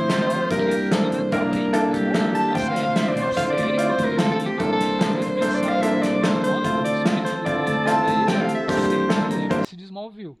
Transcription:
Already playing: D2 E4 C5
0.09 F3 C4 F4 E5, snare, closed hi-hat
0.30 closed hi-hat
0.50 C2 A#3 D4 E4 G4 A#4, kick, closed hi-hat
0.71 closed hi-hat
0.91 A#3 D4 E4 A4 C5, snare, closed hi-hat
1.12 C2, closed hi-hat
1.32 C2 A#3 D4 E4 A#4, kick, closed hi-hat
1.53 C2, kick, closed hi-hat
1.73 A#3 D4 E4 A4, closed hi-hat
1.93 C2 G4, kick, closed hi-hat
2.14 A#3 D4 E4 A4, snare, closed hi-hat
2.35 A5, closed hi-hat
2.55 D2 C4 E4 F4 C5 G5, kick, closed hi-hat
2.69 F5
2.76 snare, closed hi-hat
2.83 F5
2.96 C4 E4 F4 E5, snare, closed hi-hat
3.09 D5
3.17 closed hi-hat
3.23 C5
3.36 D3 C4 E4 F4 F5, kick, closed hi-hat
3.50 D5
3.58 D2, kick, closed hi-hat
3.63 D5
3.77 C4 E4 F4, closed hi-hat
3.90 C5
3.99 D2, kick, closed hi-hat
4.05 A#4
4.18 C4 E4 F4 A4, snare, closed hi-hat
4.32 A4
4.39 closed hi-hat
4.45 G4
4.58 C2 A#3 D4 E4 A4 C5, kick, closed hi-hat
4.72 A4
4.80 snare, closed hi-hat
5.00 A#3 D4 E4 A4, snare, closed hi-hat
5.21 C2, closed hi-hat
5.41 C2 A#3 D4 E4 A4 C5, closed hi-hat
5.54 D5
5.62 C2, closed hi-hat
5.68 F5
5.82 A#3 D4 E4 A4 E5, closed hi-hat
6.02 C2 D5, snare, closed hi-hat
6.23 A#3 D4 E4 A4 C5, snare, closed hi-hat
6.43 C5, closed hi-hat
6.64 D2 C4 E4 F4 A4, kick, closed hi-hat
6.84 D5, closed hi-hat
7.05 C4 E4 F4, snare, closed hi-hat
7.25 C5, snare, closed hi-hat
7.45 D3 C4 E4 F4 D5, kick, closed hi-hat
7.67 D2, kick, closed hi-hat
7.86 C4 E4 F4 A5, snare, closed hi-hat
8.08 D2, kick, closed hi-hat
8.27 C4 E4 G4 G5, snare, closed hi-hat
8.41 F5
8.49 closed hi-hat
8.55 E5
8.68 C2 A#3 D4 E4 G4 A4 C5, kick, closed hi-hat
8.90 closed hi-hat
9.09 A#3 D4 E4 A4, snare, closed hi-hat
9.30 C2 A#4, closed hi-hat
9.50 C2 A#3 D4 E4 G4 C5, kick, closed hi-hat

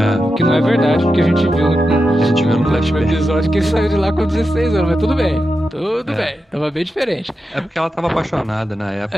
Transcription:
Already playing: G#2 A#3 C#4 E4
0.20 G#2
0.39 A#2 C4 D4 F#4
0.78 G#4
0.95 F2 G#3 D4 F4
1.52 E2 B3 D4 G#4
1.90 E3 B3 D4 G#4
2.08 G#2
2.62 D#2 D#3 D#4
2.67 G3 A#3

